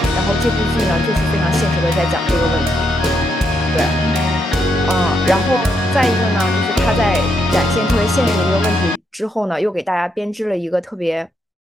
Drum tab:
CC |x-----|------|------|------|
RD |-xxxxx|xxxxxx|xxxxxx|xxxxxx|
SD |o-o-o-|o-o-o-|o-o-o-|o-o-o-|
BD |o--o--|o--o--|o--o--|o--o--|